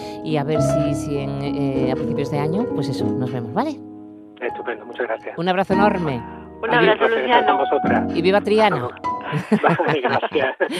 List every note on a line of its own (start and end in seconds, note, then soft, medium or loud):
0.00 0.54 G#1 medium
0.00 0.60 D#2 soft
0.00 0.60 G#3 soft
0.00 0.29 B3 soft
0.00 0.60 D#4 soft
0.00 0.17 G#4 soft
0.00 0.60 G#5 medium
0.00 0.60 B5 medium
0.29 0.58 B3 soft
0.55 1.70 C#2 medium
0.55 0.63 E5 medium
0.65 0.72 D#5 medium
0.69 1.73 E5 medium
0.87 1.33 G#2 soft
1.16 1.62 G#3 soft
1.45 1.74 C#4 soft
1.75 3.00 D#2 soft
1.75 1.83 A#4 medium
1.83 1.91 B4 medium
1.92 2.00 A#4 medium
2.00 2.55 A#2 soft
2.00 2.08 B4 medium
2.08 2.17 A#4 soft
2.16 2.25 B4 soft
2.25 2.35 A#4 soft
2.34 2.89 G3 soft
2.34 2.44 B4 soft
2.44 2.53 A#4 soft
2.54 2.63 B4 medium
2.60 2.93 A#4 medium
2.70 3.04 C#4 soft
2.95 3.03 A#4 soft
2.99 5.70 G#2 soft
2.99 5.71 G#3 soft
2.99 5.71 B3 soft
2.99 5.72 D#4 soft
2.99 5.16 G#4 medium
4.49 5.75 G#5 medium
5.70 7.83 D#2 soft
5.70 7.83 F#3 soft
5.70 7.85 A#3 soft
5.70 7.35 A#5 medium
5.74 7.86 D#4 soft
7.33 7.88 F#5 medium
7.84 9.36 F#2 soft
7.84 9.36 F#3 soft
7.84 9.36 A#3 soft
7.84 9.36 D#4 soft
7.84 9.06 F5 medium
9.04 9.36 B5 medium